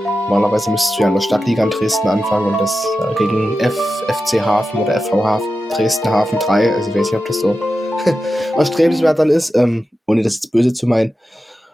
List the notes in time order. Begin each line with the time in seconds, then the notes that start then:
Already playing: G3 F4 G4 B4
0.05 F5 B5
0.36 B5
0.66 F5
0.98 G4 A5
1.30 A3 C#4 E4 C#5
1.61 A4 C#6
1.92 E5 A5
2.23 B5 C#6
2.53 E5 C#6
2.84 A4 C#6
3.13 D3 A#3 G4 A#4 D5 D6
3.47 G4
3.76 A3 F#4 D5 D6
4.09 A5
4.41 D5
4.73 F#4 F5
5.04 A#3 F4 A#4 D#5
5.38 F4 A#5
5.70 D#5 G5
6.02 A#4 A5
6.33 D#5 A#5
6.65 F4 A#5
6.96 A3 A4 C5 C6
7.29 F4
7.61 C5 C6
7.92 A5
8.24 C5
8.53 F4 G5
8.86 G3 C4 D#4 C5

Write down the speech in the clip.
Normalerweise müsstest du ja in der Stadtliga in Dresden anfangen und das äh, gegen F, FC Hafen oder FV Hafen, Dresden Hafen 3. Also ich weiß nicht, ob das so erstrebenswert dann ist, ähm, ohne das jetzt böse zu meinen.